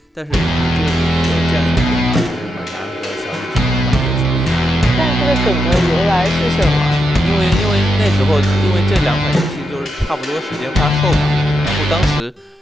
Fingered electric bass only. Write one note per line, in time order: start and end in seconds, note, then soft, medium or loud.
0.34 1.72 E1 medium
1.77 2.10 B1 loud
3.57 3.90 B1 loud
3.93 4.42 C2 loud
4.46 4.80 E1 loud
4.83 5.68 B1 loud
5.73 6.58 E1 loud
6.62 7.12 D2 loud
7.16 7.50 E1 loud
7.53 8.92 G1 loud
8.96 9.30 D2 loud
10.77 11.10 D2 medium
11.13 11.62 D2 loud
11.66 12.00 G1 loud
12.03 12.20 D2 loud